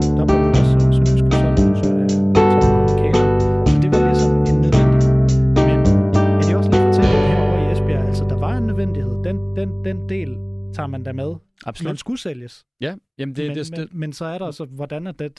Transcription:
Already playing: fingered electric bass D2, nylon-string guitar D3 B3 F#4 A4
0.02 closed hi-hat
0.28 nylon-string guitar A3 D#4 G4, kick, closed hi-hat
0.53 fingered electric bass C2, nylon-string guitar C3, kick, cross-stick, closed hi-hat
0.80 closed hi-hat
1.06 closed hi-hat
1.31 nylon-string guitar A3 D#4 G4, kick, cross-stick, closed hi-hat
1.57 fingered electric bass G2, nylon-string guitar G2, kick, closed hi-hat
1.83 fingered electric bass G2, closed hi-hat
2.09 closed hi-hat
2.35 nylon-string guitar B3 F#4 A4, kick, cross-stick, closed hi-hat
2.61 fingered electric bass G1, nylon-string guitar G3, kick, closed hi-hat
2.88 closed hi-hat
3.13 nylon-string guitar B3 F#4 A4, cross-stick, closed hi-hat
3.39 kick, closed hi-hat
3.66 fingered electric bass D2, nylon-string guitar D3, kick, cross-stick, closed hi-hat
3.92 fingered electric bass D2, nylon-string guitar B3 F#4 A4, closed hi-hat
4.19 closed hi-hat
4.46 kick, closed hi-hat
4.72 fingered electric bass C2, nylon-string guitar C3 A3 D#4 G4, kick, cross-stick, closed hi-hat
5.01 closed hi-hat
5.28 closed hi-hat
5.56 nylon-string guitar A3 D#4 G4, kick, cross-stick, closed hi-hat
5.85 nylon-string guitar G2, fingered electric bass G2, kick, closed hi-hat
6.13 fingered electric bass G2, nylon-string guitar A3 D#4 G4, closed hi-hat
6.42 closed hi-hat
6.72 nylon-string guitar B3 F#4 A4, kick, cross-stick, closed hi-hat
6.98 nylon-string guitar G3
7.02 fingered electric bass G1, nylon-string guitar B3, kick, crash
7.08 nylon-string guitar F#4
7.13 nylon-string guitar A4

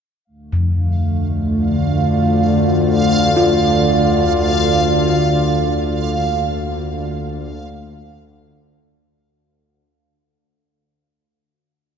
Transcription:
0.25 synth drone D2 D3, analog synth pad A3, synth texture F5
0.53 kettle gongs F2
1.20 analog synth pad F4
1.24 analog synth pad D5
3.37 kettle gongs F4
4.77 analog synth pad D3
5.72 analog synth pad A#3

